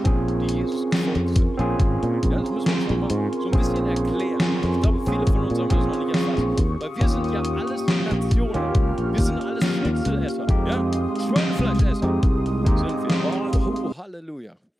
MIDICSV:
0, 0, Header, 1, 5, 480
1, 0, Start_track
1, 0, Tempo, 869565
1, 31, Time_signature, 4, 2, 24, 8
1, 7686, End_track
2, 0, Start_track
2, 0, Title_t, "Analog synth pad"
2, 0, Program_c, 0, 89
2, 28, Note_on_c, 0, 84, 75
2, 28, Note_on_c, 0, 85, 92
2, 29, Note_on_c, 0, 70, 78
2, 29, Note_on_c, 0, 80, 76
2, 3608, Note_off_c, 0, 70, 0
2, 3608, Note_off_c, 0, 80, 0
2, 3608, Note_off_c, 0, 84, 0
2, 3631, Note_on_c, 0, 87, 90
2, 3632, Note_on_c, 0, 77, 75
2, 3634, Note_on_c, 0, 67, 81
2, 4582, Note_off_c, 0, 87, 0
2, 4591, Note_on_c, 0, 89, 92
2, 5767, Note_off_c, 0, 85, 0
2, 5771, Note_off_c, 0, 67, 0
2, 5779, Note_off_c, 0, 89, 0
2, 5789, Note_on_c, 0, 56, 80
2, 5789, Note_on_c, 0, 87, 88
2, 5790, Note_on_c, 0, 84, 72
2, 7686, Note_off_c, 0, 56, 0
2, 7686, Note_off_c, 0, 77, 0
2, 7686, Note_off_c, 0, 84, 0
2, 7686, Note_off_c, 0, 87, 0
2, 7686, End_track
3, 0, Start_track
3, 0, Title_t, "Tine electric piano"
3, 0, Program_c, 1, 4
3, 0, Control_c, 1, 64, 127
3, 24, Note_on_c, 1, 60, 81
3, 29, Note_on_c, 1, 61, 77
3, 35, Note_on_c, 1, 65, 74
3, 37, Control_c, 1, 64, 0
3, 41, Note_on_c, 1, 68, 94
3, 119, Control_c, 1, 64, 127
3, 844, Note_off_c, 1, 60, 0
3, 847, Note_off_c, 1, 61, 0
3, 850, Note_off_c, 1, 65, 0
3, 853, Note_off_c, 1, 68, 0
3, 869, Note_on_c, 1, 60, 90
3, 875, Note_on_c, 1, 61, 84
3, 880, Note_on_c, 1, 65, 84
3, 885, Note_on_c, 1, 68, 99
3, 1919, Note_off_c, 1, 60, 0
3, 1923, Note_off_c, 1, 61, 0
3, 1925, Note_off_c, 1, 65, 0
3, 1928, Note_off_c, 1, 68, 0
3, 1944, Note_on_c, 1, 60, 81
3, 1950, Note_on_c, 1, 61, 76
3, 1956, Note_on_c, 1, 65, 76
3, 1960, Note_on_c, 1, 68, 91
3, 2764, Note_off_c, 1, 60, 0
3, 2767, Note_off_c, 1, 61, 0
3, 2770, Note_off_c, 1, 65, 0
3, 2772, Note_off_c, 1, 68, 0
3, 2795, Note_on_c, 1, 60, 72
3, 2798, Note_on_c, 1, 61, 69
3, 2801, Note_on_c, 1, 65, 66
3, 2804, Note_on_c, 1, 68, 81
3, 3122, Note_off_c, 1, 60, 0
3, 3124, Note_off_c, 1, 61, 0
3, 3126, Note_off_c, 1, 65, 0
3, 3127, Note_off_c, 1, 68, 0
3, 3145, Note_on_c, 1, 60, 81
3, 3148, Note_on_c, 1, 61, 73
3, 3152, Note_on_c, 1, 65, 74
3, 3154, Note_on_c, 1, 68, 90
3, 3614, Note_off_c, 1, 60, 0
3, 3616, Note_off_c, 1, 61, 0
3, 3618, Note_off_c, 1, 65, 0
3, 3619, Note_off_c, 1, 68, 0
3, 3638, Control_c, 1, 64, 0
3, 3748, Control_c, 1, 64, 127
3, 3861, Note_on_c, 1, 58, 80
3, 3867, Note_on_c, 1, 61, 76
3, 3872, Note_on_c, 1, 65, 75
3, 3879, Note_on_c, 1, 67, 94
3, 4683, Note_off_c, 1, 58, 0
3, 4685, Note_off_c, 1, 61, 0
3, 4688, Note_off_c, 1, 65, 0
3, 4691, Note_off_c, 1, 67, 0
3, 4711, Note_on_c, 1, 58, 91
3, 4717, Note_on_c, 1, 61, 84
3, 4722, Note_on_c, 1, 65, 84
3, 4727, Note_on_c, 1, 67, 104
3, 5761, Note_off_c, 1, 58, 0
3, 5763, Note_off_c, 1, 61, 0
3, 5766, Note_off_c, 1, 65, 0
3, 5768, Note_off_c, 1, 67, 0
3, 5782, Note_on_c, 1, 56, 83
3, 5789, Note_on_c, 1, 60, 76
3, 5793, Note_on_c, 1, 63, 73
3, 5799, Control_c, 1, 64, 0
3, 5799, Note_on_c, 1, 67, 96
3, 5903, Control_c, 1, 64, 127
3, 6603, Note_off_c, 1, 56, 0
3, 6606, Note_off_c, 1, 60, 0
3, 6609, Note_off_c, 1, 63, 0
3, 6611, Note_off_c, 1, 67, 0
3, 6632, Note_on_c, 1, 56, 69
3, 6637, Note_on_c, 1, 60, 64
3, 6639, Note_on_c, 1, 63, 68
3, 6642, Note_on_c, 1, 67, 79
3, 6961, Note_off_c, 1, 56, 0
3, 6963, Note_off_c, 1, 60, 0
3, 6965, Note_off_c, 1, 63, 0
3, 6966, Note_off_c, 1, 67, 0
3, 6982, Note_on_c, 1, 56, 79
3, 6989, Note_on_c, 1, 60, 70
3, 6993, Note_on_c, 1, 63, 74
3, 7000, Note_on_c, 1, 67, 86
3, 7680, Note_off_c, 1, 56, 0
3, 7683, Note_off_c, 1, 60, 0
3, 7685, Note_off_c, 1, 63, 0
3, 7686, Note_off_c, 1, 67, 0
3, 7686, End_track
4, 0, Start_track
4, 0, Title_t, "Fretless electric bass"
4, 0, Program_c, 2, 35
4, 31, Note_on_c, 2, 34, 96
4, 343, Note_off_c, 2, 34, 0
4, 638, Note_on_c, 2, 41, 76
4, 809, Note_off_c, 2, 41, 0
4, 878, Note_on_c, 2, 34, 92
4, 960, Note_off_c, 2, 34, 0
4, 991, Note_on_c, 2, 32, 94
4, 1083, Note_off_c, 2, 32, 0
4, 1119, Note_on_c, 2, 46, 89
4, 1201, Note_off_c, 2, 46, 0
4, 1232, Note_on_c, 2, 34, 95
4, 1324, Note_off_c, 2, 34, 0
4, 1600, Note_on_c, 2, 34, 90
4, 1682, Note_off_c, 2, 34, 0
4, 1712, Note_on_c, 2, 44, 93
4, 1804, Note_off_c, 2, 44, 0
4, 1950, Note_on_c, 2, 34, 93
4, 2263, Note_off_c, 2, 34, 0
4, 2560, Note_on_c, 2, 41, 82
4, 2730, Note_off_c, 2, 41, 0
4, 2799, Note_on_c, 2, 34, 93
4, 2881, Note_off_c, 2, 34, 0
4, 2911, Note_on_c, 2, 32, 94
4, 3004, Note_off_c, 2, 32, 0
4, 3040, Note_on_c, 2, 46, 89
4, 3121, Note_off_c, 2, 46, 0
4, 3151, Note_on_c, 2, 34, 91
4, 3244, Note_off_c, 2, 34, 0
4, 3520, Note_on_c, 2, 34, 93
4, 3602, Note_off_c, 2, 34, 0
4, 3631, Note_on_c, 2, 39, 93
4, 3724, Note_off_c, 2, 39, 0
4, 3871, Note_on_c, 2, 39, 98
4, 4183, Note_off_c, 2, 39, 0
4, 4480, Note_on_c, 2, 34, 76
4, 4650, Note_off_c, 2, 34, 0
4, 4720, Note_on_c, 2, 39, 96
4, 4801, Note_off_c, 2, 39, 0
4, 4830, Note_on_c, 2, 37, 97
4, 4923, Note_off_c, 2, 37, 0
4, 4959, Note_on_c, 2, 34, 85
4, 5041, Note_off_c, 2, 34, 0
4, 5069, Note_on_c, 2, 39, 93
4, 5163, Note_off_c, 2, 39, 0
4, 5439, Note_on_c, 2, 39, 87
4, 5521, Note_off_c, 2, 39, 0
4, 5554, Note_on_c, 2, 37, 91
4, 5645, Note_off_c, 2, 37, 0
4, 5789, Note_on_c, 2, 41, 98
4, 6102, Note_off_c, 2, 41, 0
4, 6399, Note_on_c, 2, 36, 81
4, 6570, Note_off_c, 2, 36, 0
4, 6640, Note_on_c, 2, 41, 92
4, 6721, Note_off_c, 2, 41, 0
4, 6751, Note_on_c, 2, 36, 99
4, 6992, Note_off_c, 2, 36, 0
4, 6992, Note_on_c, 2, 39, 81
4, 7084, Note_off_c, 2, 39, 0
4, 7686, End_track
5, 0, Start_track
5, 0, Title_t, "Drums"
5, 28, Note_on_c, 9, 42, 65
5, 31, Note_on_c, 9, 36, 115
5, 83, Note_off_c, 9, 42, 0
5, 86, Note_off_c, 9, 36, 0
5, 157, Note_on_c, 9, 42, 39
5, 212, Note_off_c, 9, 42, 0
5, 268, Note_on_c, 9, 42, 92
5, 323, Note_off_c, 9, 42, 0
5, 397, Note_on_c, 9, 42, 37
5, 452, Note_off_c, 9, 42, 0
5, 510, Note_on_c, 9, 38, 118
5, 510, Note_on_c, 9, 42, 68
5, 565, Note_off_c, 9, 38, 0
5, 565, Note_off_c, 9, 42, 0
5, 636, Note_on_c, 9, 42, 38
5, 691, Note_off_c, 9, 42, 0
5, 749, Note_on_c, 9, 42, 92
5, 751, Note_on_c, 9, 36, 101
5, 804, Note_off_c, 9, 42, 0
5, 806, Note_off_c, 9, 36, 0
5, 878, Note_on_c, 9, 42, 39
5, 933, Note_off_c, 9, 42, 0
5, 991, Note_on_c, 9, 36, 119
5, 992, Note_on_c, 9, 42, 62
5, 1046, Note_off_c, 9, 36, 0
5, 1047, Note_off_c, 9, 42, 0
5, 1119, Note_on_c, 9, 42, 39
5, 1174, Note_off_c, 9, 42, 0
5, 1230, Note_on_c, 9, 42, 93
5, 1231, Note_on_c, 9, 36, 57
5, 1285, Note_off_c, 9, 42, 0
5, 1286, Note_off_c, 9, 36, 0
5, 1358, Note_on_c, 9, 42, 42
5, 1413, Note_off_c, 9, 42, 0
5, 1470, Note_on_c, 9, 38, 107
5, 1470, Note_on_c, 9, 42, 61
5, 1525, Note_off_c, 9, 38, 0
5, 1525, Note_off_c, 9, 42, 0
5, 1597, Note_on_c, 9, 42, 39
5, 1652, Note_off_c, 9, 42, 0
5, 1710, Note_on_c, 9, 42, 89
5, 1765, Note_off_c, 9, 42, 0
5, 1837, Note_on_c, 9, 42, 39
5, 1892, Note_off_c, 9, 42, 0
5, 1949, Note_on_c, 9, 42, 67
5, 1950, Note_on_c, 9, 36, 123
5, 2004, Note_off_c, 9, 42, 0
5, 2005, Note_off_c, 9, 36, 0
5, 2075, Note_on_c, 9, 42, 42
5, 2130, Note_off_c, 9, 42, 0
5, 2188, Note_on_c, 9, 42, 94
5, 2243, Note_off_c, 9, 42, 0
5, 2316, Note_on_c, 9, 42, 41
5, 2372, Note_off_c, 9, 42, 0
5, 2428, Note_on_c, 9, 38, 123
5, 2428, Note_on_c, 9, 42, 68
5, 2483, Note_off_c, 9, 38, 0
5, 2483, Note_off_c, 9, 42, 0
5, 2555, Note_on_c, 9, 38, 36
5, 2555, Note_on_c, 9, 42, 38
5, 2610, Note_off_c, 9, 38, 0
5, 2610, Note_off_c, 9, 42, 0
5, 2669, Note_on_c, 9, 42, 94
5, 2670, Note_on_c, 9, 36, 103
5, 2724, Note_off_c, 9, 42, 0
5, 2725, Note_off_c, 9, 36, 0
5, 2795, Note_on_c, 9, 42, 42
5, 2850, Note_off_c, 9, 42, 0
5, 2907, Note_on_c, 9, 42, 66
5, 2910, Note_on_c, 9, 36, 125
5, 2963, Note_off_c, 9, 42, 0
5, 2965, Note_off_c, 9, 36, 0
5, 3036, Note_on_c, 9, 42, 37
5, 3091, Note_off_c, 9, 42, 0
5, 3147, Note_on_c, 9, 42, 94
5, 3150, Note_on_c, 9, 36, 97
5, 3202, Note_off_c, 9, 42, 0
5, 3206, Note_off_c, 9, 36, 0
5, 3276, Note_on_c, 9, 42, 42
5, 3331, Note_off_c, 9, 42, 0
5, 3389, Note_on_c, 9, 38, 111
5, 3389, Note_on_c, 9, 42, 64
5, 3445, Note_off_c, 9, 38, 0
5, 3445, Note_off_c, 9, 42, 0
5, 3515, Note_on_c, 9, 42, 39
5, 3570, Note_off_c, 9, 42, 0
5, 3629, Note_on_c, 9, 42, 92
5, 3630, Note_on_c, 9, 36, 60
5, 3684, Note_off_c, 9, 42, 0
5, 3685, Note_off_c, 9, 36, 0
5, 3757, Note_on_c, 9, 42, 38
5, 3813, Note_off_c, 9, 42, 0
5, 3870, Note_on_c, 9, 36, 122
5, 3870, Note_on_c, 9, 42, 65
5, 3925, Note_off_c, 9, 42, 0
5, 3926, Note_off_c, 9, 36, 0
5, 3998, Note_on_c, 9, 42, 40
5, 4053, Note_off_c, 9, 42, 0
5, 4110, Note_on_c, 9, 42, 92
5, 4165, Note_off_c, 9, 42, 0
5, 4236, Note_on_c, 9, 42, 38
5, 4291, Note_off_c, 9, 42, 0
5, 4349, Note_on_c, 9, 38, 127
5, 4349, Note_on_c, 9, 42, 68
5, 4405, Note_off_c, 9, 38, 0
5, 4405, Note_off_c, 9, 42, 0
5, 4476, Note_on_c, 9, 42, 39
5, 4531, Note_off_c, 9, 42, 0
5, 4588, Note_on_c, 9, 42, 93
5, 4590, Note_on_c, 9, 36, 106
5, 4643, Note_off_c, 9, 42, 0
5, 4645, Note_off_c, 9, 36, 0
5, 4716, Note_on_c, 9, 42, 39
5, 4771, Note_off_c, 9, 42, 0
5, 4828, Note_on_c, 9, 42, 64
5, 4830, Note_on_c, 9, 36, 125
5, 4884, Note_off_c, 9, 42, 0
5, 4885, Note_off_c, 9, 36, 0
5, 4956, Note_on_c, 9, 42, 39
5, 5011, Note_off_c, 9, 42, 0
5, 5068, Note_on_c, 9, 42, 91
5, 5070, Note_on_c, 9, 36, 60
5, 5123, Note_off_c, 9, 42, 0
5, 5125, Note_off_c, 9, 36, 0
5, 5195, Note_on_c, 9, 42, 38
5, 5250, Note_off_c, 9, 42, 0
5, 5308, Note_on_c, 9, 38, 113
5, 5308, Note_on_c, 9, 42, 60
5, 5363, Note_off_c, 9, 38, 0
5, 5363, Note_off_c, 9, 42, 0
5, 5437, Note_on_c, 9, 42, 38
5, 5492, Note_off_c, 9, 42, 0
5, 5549, Note_on_c, 9, 42, 87
5, 5604, Note_off_c, 9, 42, 0
5, 5678, Note_on_c, 9, 42, 38
5, 5733, Note_off_c, 9, 42, 0
5, 5790, Note_on_c, 9, 36, 124
5, 5790, Note_on_c, 9, 42, 63
5, 5845, Note_off_c, 9, 36, 0
5, 5845, Note_off_c, 9, 42, 0
5, 5918, Note_on_c, 9, 42, 40
5, 5973, Note_off_c, 9, 42, 0
5, 6032, Note_on_c, 9, 42, 90
5, 6087, Note_off_c, 9, 42, 0
5, 6158, Note_on_c, 9, 42, 36
5, 6213, Note_off_c, 9, 42, 0
5, 6270, Note_on_c, 9, 38, 123
5, 6270, Note_on_c, 9, 42, 66
5, 6325, Note_off_c, 9, 38, 0
5, 6325, Note_off_c, 9, 42, 0
5, 6398, Note_on_c, 9, 38, 35
5, 6398, Note_on_c, 9, 42, 36
5, 6453, Note_off_c, 9, 38, 0
5, 6453, Note_off_c, 9, 42, 0
5, 6510, Note_on_c, 9, 42, 88
5, 6511, Note_on_c, 9, 36, 108
5, 6565, Note_off_c, 9, 42, 0
5, 6566, Note_off_c, 9, 36, 0
5, 6637, Note_on_c, 9, 42, 37
5, 6693, Note_off_c, 9, 42, 0
5, 6750, Note_on_c, 9, 42, 61
5, 6751, Note_on_c, 9, 36, 125
5, 6805, Note_off_c, 9, 42, 0
5, 6806, Note_off_c, 9, 36, 0
5, 6877, Note_on_c, 9, 42, 36
5, 6933, Note_off_c, 9, 42, 0
5, 6991, Note_on_c, 9, 36, 97
5, 6991, Note_on_c, 9, 42, 86
5, 7046, Note_off_c, 9, 36, 0
5, 7046, Note_off_c, 9, 42, 0
5, 7117, Note_on_c, 9, 42, 39
5, 7172, Note_off_c, 9, 42, 0
5, 7229, Note_on_c, 9, 38, 111
5, 7229, Note_on_c, 9, 42, 57
5, 7285, Note_off_c, 9, 38, 0
5, 7285, Note_off_c, 9, 42, 0
5, 7356, Note_on_c, 9, 42, 36
5, 7411, Note_off_c, 9, 42, 0
5, 7468, Note_on_c, 9, 42, 83
5, 7471, Note_on_c, 9, 36, 59
5, 7523, Note_off_c, 9, 42, 0
5, 7526, Note_off_c, 9, 36, 0
5, 7596, Note_on_c, 9, 42, 38
5, 7652, Note_off_c, 9, 42, 0
5, 7686, End_track
0, 0, End_of_file